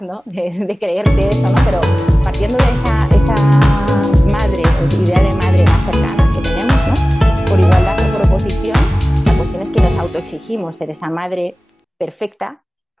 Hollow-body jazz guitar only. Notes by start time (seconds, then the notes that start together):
1.06 C#5
1.83 B4
2.60 B4
2.85 C#5
5.16 C#5
5.93 B4
6.19 C#5
7.21 A4
9.26 F#4
9.78 F#4